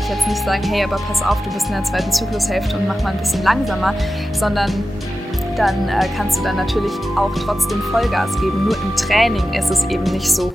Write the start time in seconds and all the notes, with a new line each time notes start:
Already playing: G#1 G#2 D#3 G#3 C4 G#5
0.00 D#4 G#4
0.30 C2, closed hi-hat
0.63 F1 C6, snare, closed hi-hat
0.97 G#2 D#3 G#3 C4 D#4 G#4, closed hi-hat
1.31 G#1 G#5, kick, closed hi-hat
1.50 snare
1.65 G#1, closed hi-hat
1.99 F5, snare, closed hi-hat
2.33 closed hi-hat
2.64 G#2 D#3 G#3 C4 D#4 G#4 D#5, kick, closed hi-hat
2.99 D#2 F5, kick, closed hi-hat
3.32 F1 D#5, snare, closed hi-hat
3.67 D#3 G#3 C4 D#4 G#4, closed hi-hat
3.71 G#2
4.00 D#2, kick, closed hi-hat
4.33 C2, closed hi-hat
4.50 F#1
4.67 snare, closed hi-hat
4.99 G1 G2 D3 F3 B3, closed hi-hat
5.03 F4 G4
5.34 G1 F5, kick, closed hi-hat
5.67 B1 G5, closed hi-hat
6.01 F1 G2 D3 F3 B3 F4 G4 G#5, snare, closed hi-hat
6.35 B5, closed hi-hat
6.68 G1 D6, kick, closed hi-hat
6.87 snare
7.02 G1 C6, closed hi-hat
7.36 D6, snare, closed hi-hat
7.69 G2 D3 F3 B3 F4 G4 D#6, closed hi-hat
8.03 G2 D6, kick, closed hi-hat
8.37 D2, kick, closed hi-hat
8.70 F1 G2 D3 F3 B3 F4 G4, snare, closed hi-hat
9.05 closed hi-hat
9.39 D2 F5, kick, closed hi-hat
9.72 B1, closed hi-hat
9.90 F1
10.06 snare, closed hi-hat
10.40 G1, closed hi-hat